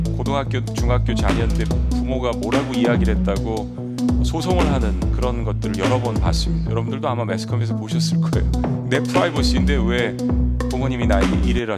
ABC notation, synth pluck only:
X:1
M:4/4
L:1/8
Q:1/4=145
K:Ador
V:1 name="Synth pluck" clef=bass
[A,,E,A,] A, A,, A, A,, A, E, E, | B,, B, B,, B, B,, B, F, F, | B,, B, B,, B, B,, B, F, F, | A,, A, A,, A, A,, A, E, E, |
A,, A, A,, A, A,, A, E, E, | B,, B, B,, B, B,, B, F, F, | B,, B, B,, B, B,, B, F, F, |]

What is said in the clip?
고등학교, 중학교 자녀인데 부모가 뭐라고 이야기를 했다고 소송을 하는 그런 것들을 여러 번 봤습니다. 여러분들도 아마 매스컴에서 보셨을 거예요. 내 프라이버시인데 왜 부모님이 나에게 이래라